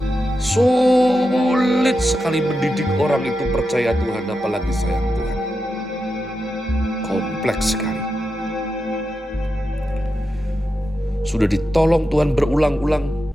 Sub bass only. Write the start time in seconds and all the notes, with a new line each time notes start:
Already playing: G1
0.51 G2
1.98 A#1
2.86 G2
3.45 F1
3.92 D2
4.63 A1
5.22 E1
6.68 C2
7.57 E1
9.33 G1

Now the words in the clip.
Sulit sekali mendidik orang itu percaya Tuhan apalagi sayang Tuhan kompleks sekali. Sudah ditolong Tuhan berulang-ulang,